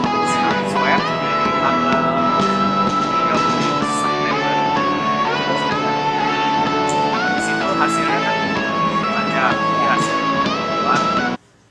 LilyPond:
<<
  \new Staff \with { instrumentName = "Lead electric guitar" } { \time 4/4 \key a \major \tempo 4 = 126 gis'4 b'8 b'8 e''2~ | e''2. e''4 | d''4 a'4 cis''4 b'4 | a'4 a'4 a'4 fis''4 |
e''4 a'4 cis''4 e''4 | cis''4 cis''4 e''4. fis''8 | }
  \new Staff \with { instrumentName = "Transistor combo organ" } { \time 4/4 \key a \major << { <b e' b'>1~ | <b e' b'>1 | a'1~ | a'2.~ a'8 gis''8~ |
gis''1~ | gis''2.~ gis''8 <b fis'>8 | } \\ { gis'1~ | gis'1 | fis'1~ | fis'2.~ fis'8 e'8~ |
e'1~ | e'1 | } >> }
  \new Staff \with { instrumentName = "Distorted electric guitar" } { \clef bass \time 4/4 \key a \major e,8 e,8 g,4 e,8 d4 e,8 | e,8 e,8 g,4 g,8 ais,8 e,8 d8 | d8 fis'8 cis'8 a8 d8 a8 fis'8 cis'8 | d8 fis'8 cis'8 a8 d8 a8 fis'8 a,8 |
a,8 e'8 cis'8 gis8 e8 gis8 e'8 cis'8 | a,8 e'8 cis'8 gis8 e8 gis8 e'8 b,8 | }
  \new Staff \with { instrumentName = "Picked electric bass" } { \clef bass \time 4/4 \key a \major e,,8 e,,8 g,,4 e,,8 d,4 e,,8 | e,,8 e,,8 g,,4 g,,8 ais,,8 e,,8 d,8 | d,8 d,8 d,4 d,8 d,8 d,8 d,8 | d,4 d,8 d,8 d,4 b,,8 a,,8 |
a,,8 a,,8 a,,4 a,,8 a,,8 a,,8 a,,8 | a,,4 a,,8 a,,8 a,,4 ais,,8 b,,8 | }
  \new DrumStaff \with { instrumentName = "Drums" } \drummode { \time 4/4 <bd tomfh>8 toml16 tomfh16 bd16 tomfh8. bd16 tomfh8. <bd toml>16 tomfh8. | <bd tomfh>8 toml16 tomfh16 <bd sn>16 tomfh16 toml8 <bd sn>16 sn16 bd16 toml16 <bd sn>16 sn16 sn16 tomfh16 | <bd tomfh>8. tomfh16 r8. <tomfh toml>16 bd8 tomfh8 r16 tomfh8. | <bd tomfh>8. tomfh16 r8. <tomfh toml>16 bd8 tomfh8 r16 tomfh16 bd8 |
tomfh8. tomfh16 r8. <tomfh toml>16 bd8 tomfh8 r16 tomfh8. | <bd tomfh>8. tomfh16 sn8. <tomfh toml>16 bd8 tomfh16 toml16 sn16 tomfh16 <bd toml>8 | }
>>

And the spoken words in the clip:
PCR swab tanggal 30 September 2020 29 Hmm. Habis itu hasilnya kan 24 jam. Jadi Ya. hasil itu keluar